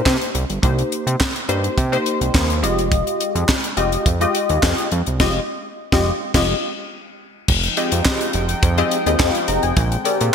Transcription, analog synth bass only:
0.06 0.17 C3 loud
0.35 0.45 C2 loud
0.50 0.59 G1 medium
0.63 0.83 C2 loud
1.07 1.16 C3 loud
1.49 1.69 G2 medium
1.78 1.97 C3 loud
2.21 2.30 C2 medium
2.35 2.64 D#2 loud
2.63 3.03 F1 loud
3.35 3.45 F2 loud
3.77 3.97 F1 loud
4.06 4.26 F2 medium
4.50 4.59 D#2 loud
4.63 4.74 F2 loud
4.92 5.02 F2 loud
5.07 5.19 C2 medium
5.20 5.40 F1 loud
5.92 6.11 F1 loud
6.34 6.54 F1 loud
7.49 7.69 F1 loud
7.92 8.02 F2 loud
8.34 8.54 F1 loud
8.63 8.83 F2 loud
9.06 9.16 D#2 medium
9.20 9.30 F2 loud
9.48 9.59 F1 loud
9.63 9.73 F1 loud
9.77 9.97 A#1 loud
10.21 10.30 A#2 loud

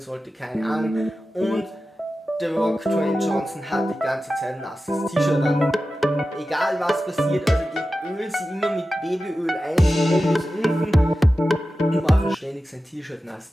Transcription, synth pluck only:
0.55 0.69 D5 medium
0.84 0.98 F#5 medium
1.00 1.11 E5 medium
1.41 1.56 D5 medium
1.57 1.69 F#5 medium
1.99 2.14 E5 medium
2.28 2.42 D5 medium
2.56 2.71 D5 medium
2.86 3.00 E5 loud
3.15 3.29 F#5 medium
3.31 3.57 G5 medium
3.72 3.98 F#5 medium
4.01 4.15 E5 medium
4.30 4.45 G5 medium
5.16 5.31 D5 loud
5.45 5.60 F#5 medium
5.61 5.73 E5 medium
6.03 6.18 D5 medium
6.19 6.30 F#5 medium
6.61 6.75 E5 medium
6.90 7.04 D5 medium
7.18 7.33 D5 medium
7.47 7.62 E5 loud
7.76 7.91 F#5 medium
7.92 8.18 G5 medium
8.34 8.60 F#5 medium
8.63 8.77 E5 medium
8.91 9.06 G5 medium
9.49 9.63 F#5 medium

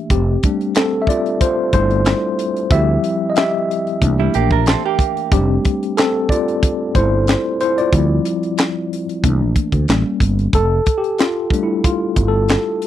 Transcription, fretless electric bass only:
0.10 0.36 F1 loud
1.73 2.12 G1 medium
2.71 2.96 D2 medium
4.02 4.27 C2 medium
4.35 4.74 A#1 medium
5.32 5.57 F1 loud
6.95 7.34 G1 medium
7.93 8.18 D2 loud
9.24 9.42 C2 medium
9.42 9.53 A#1 medium
9.73 9.85 D2 medium
9.89 10.02 A1 medium
10.21 10.46 G1 medium
10.54 10.79 F1 loud
12.17 12.56 G1 medium

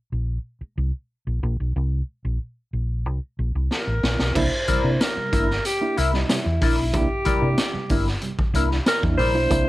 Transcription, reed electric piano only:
4.36 4.50 A#3 loud
4.36 4.50 D4 medium
4.36 4.50 E4 loud
4.68 4.82 C3 medium
4.68 4.82 G3 medium
4.84 4.98 A#3 medium
4.84 4.98 D4 medium
4.84 4.99 E4 medium
5.17 5.31 C3 medium
5.17 5.31 G3 medium
5.33 5.47 A#3 medium
5.33 5.47 D4 medium
5.33 5.47 E4 medium
5.81 5.95 A#3 medium
5.81 5.95 D4 medium
5.81 5.96 E4 medium
6.13 6.28 C3 medium
6.13 6.28 G3 medium
6.29 6.44 C3 medium
6.29 6.43 G3 medium
6.61 6.76 A#3 medium
6.61 6.76 D4 medium
6.61 6.76 E4 medium
6.77 6.84 D4 soft
6.77 6.84 E4 soft
6.93 7.08 A#3 loud
6.93 7.08 D4 medium
6.93 7.08 E4 loud
7.26 7.40 C3 medium
7.26 7.40 G3 medium
7.41 7.56 A#3 medium
7.41 7.56 D4 medium
7.41 7.56 E4 medium
7.74 7.88 C3 medium
7.74 7.88 G3 medium
7.90 8.04 A#3 medium
7.90 8.05 D4 medium
7.90 8.05 E4 medium
8.23 8.37 C3 medium
8.23 8.37 G3 medium
8.54 8.69 A#3 medium
8.54 8.69 D4 medium
8.54 8.69 E4 medium
8.71 8.77 D4 medium
8.71 8.77 E4 medium
9.02 9.17 A#3 medium
9.02 9.17 D4 medium
9.02 9.17 E4 medium
9.18 9.33 C3 medium
9.18 9.33 G3 medium
9.35 9.49 A#3 medium
9.35 9.49 D4 medium
9.35 9.49 E4 medium
9.50 9.65 A#3 medium
9.50 9.65 D4 medium
9.50 9.65 E4 loud

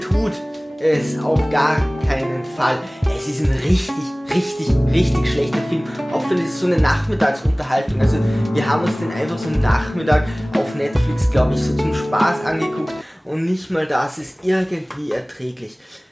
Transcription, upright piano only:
0.00 0.90 D3 medium
0.00 0.91 A3 medium
0.00 0.92 B3 medium
0.00 0.93 E4 medium
0.00 0.94 F#4 medium
0.93 1.36 D3 soft
0.93 1.36 A3 soft
0.93 1.37 B3 soft
0.93 1.37 E4 soft
0.93 1.37 F#4 soft
1.34 4.64 D#3 medium
1.34 4.65 A#3 medium
1.38 4.66 C#4 medium
1.38 4.67 E5 soft
1.38 4.68 G5 medium
4.66 7.97 B2 medium
4.66 7.98 F#3 medium
4.66 7.99 C#4 medium
4.72 8.00 D3 medium
4.72 8.01 A3 medium
8.00 11.31 A2 medium
8.00 11.33 A#2 medium
8.00 11.32 G3 medium
8.06 11.34 C#4 medium
8.06 11.35 A4 loud
11.34 13.01 D3 medium
11.34 13.01 A3 medium
11.34 13.01 B3 medium
11.40 13.01 E4 medium
11.40 13.01 F#4 medium

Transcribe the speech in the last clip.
Tut es auf gar keinen Fall. Es ist ein richtig, richtig, richtig schlechter Film. Auch für so eine Nachmittagsunterhaltung. Also wir haben uns den einfach so einen Nachmittag auf Netflix, glaube ich, so zum Spaß angeguckt und nicht mal das ist irgendwie erträglich.